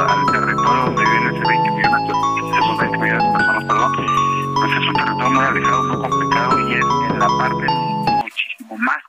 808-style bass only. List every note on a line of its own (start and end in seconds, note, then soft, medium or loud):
0.00 0.26 A1 loud
0.28 0.68 C#2 loud
0.67 0.85 E2 loud
0.86 1.43 C#2 loud
1.84 2.63 A1 loud
2.62 2.73 B1 loud
2.72 2.81 A1 loud
2.81 3.21 A1 loud
3.20 3.32 E2 loud
3.30 3.39 A1 loud
3.40 3.96 F#1 loud
3.98 4.92 F#1 loud
4.95 5.46 F#1 loud
5.45 5.70 C#2 loud
5.69 5.92 F#1 medium
5.93 6.49 A1 loud
6.51 6.92 C#2 loud
6.90 7.09 E2 loud
7.10 7.66 C#2 loud
8.07 8.21 A1 loud